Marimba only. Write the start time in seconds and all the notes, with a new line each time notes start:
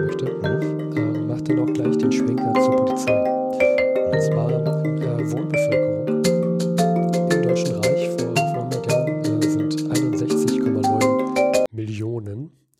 Already playing: G4
0.46 G4
2.56 C5
3.08 D#5
3.60 D5
3.78 C5
4.13 A#4
5.54 D5
5.72 C5
6.25 C5
6.78 A4
7.31 A4
7.83 C5
8.37 F5
8.90 D#5
11.01 C5
11.36 D5
11.54 D#5